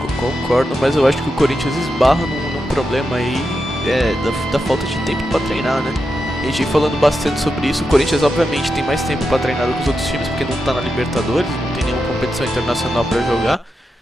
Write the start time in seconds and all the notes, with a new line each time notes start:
0.08 E1 E2 B2 E3 B3 E4 G4 B5, kick, crash
0.41 E2 B2 E3 B3 E4 G4
0.74 E1 E2 B2 E3 G3 B3 E4 G4 A5, snare, ride
1.06 E2 B2 E3 B3 E4 G4
1.39 B1 E2 B2 E3 B3 E4 G4 C6, snare, ride
1.71 D2 E2 B2 E3 B3 E4 G4
2.04 E1 E2 G2 D3 E3 G3 B3 D4 G4 B5, kick, ride
2.36 E1 G2 B2 D3 E3 G3 B3 D4 G4
2.69 G1 G2 D3 E3 G3 B3 D4 G4 A5, snare, ride
3.02 E1 G2 D3 E3 G3 B3 D4 G4
3.35 E1 G2 D3 E3 G3 B3 D4 E4 G4 D6, snare, ride
3.67 E1 G2 D3 E3 G3 B3 D4 G4
3.99 E1 A2 E3 A3 C4 E4 C6, kick
4.32 A2 E3 A3 C4 E4
4.65 E1 A2 E3 A3 C4 E4 B5, snare
4.97 A2 E3 A3 C4 E4
5.30 B1 A2 E3 A3 C4 E4 C6, snare
5.63 D2 A2 E3 A3 C4 E4
5.95 E1 D3 E3 A3 D4 F#4 B5, kick
6.28 E1 D3 E3 A3 D4 F#4
6.60 G1 D3 E3 A3 D4 F#4 A5, snare
6.93 E1 D3 E3 A3 D4 F#4
7.25 E1 D3 E3 A3 D4 F#4 F#5, snare
7.58 E1 D3 E3 A3 D4 F#4
7.90 E1 E2 E3 B3 E4 G4 B4, kick, crash
8.23 A1 E3 G3 B3 E4 G4
8.39 B3 E4 G4
8.55 E1 E3 B3 E4 G4 G5, closed hi-hat
8.87 E1 E3 B3 E4 G4
9.04 B3 E4 G4, muted overdriven electric guitar stroke
9.21 E1 E4 F#5, snare, closed hi-hat
9.37 B3 E4 G4
9.52 E3 B3 E4 G4
9.69 B3 E4 G4
9.85 E1 E2 E3 B3 D4 G4 E5, kick, closed hi-hat
10.17 E1 E3 G3 B3 D4 G4
10.33 B3 D4 G4
10.49 G1 E3 B3 D4 E4 G4 D5, closed hi-hat
10.82 E1 E3 B3 D4 G4
10.98 B3 D4 G4, muted overdriven electric guitar stroke
11.16 E1 E4, snare, closed hi-hat
11.32 B3 D4 G4
11.48 B1 E3 B3 D4 G4
11.64 B3 D4 G4
11.80 E1 E3 A3 E4 A4 C5, kick, closed hi-hat
12.13 A1 A3 E4 A4 C5
12.30 E4 A4 C5
12.45 E1 E3 A3 E4 A4 C5 A5, closed hi-hat
12.78 E1 A3 C4 E4 A4 C5
12.95 E4 A4 C5, muted overdriven electric guitar stroke
13.11 E1 E4 G5, snare, closed hi-hat
13.27 E4 A4 C5
13.43 A3 C4 E4 A4 C5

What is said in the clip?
concordo, mas eu acho que o Corinthians esbarra num, num problema aí é, da, da falta de tempo para treinar, né? A gente vem falando bastante sobre isso. O Corinthians, obviamente, tem mais tempo para treinar do que os outros times, porque não tá na Libertadores, não tem nenhuma competição internacional para jogar.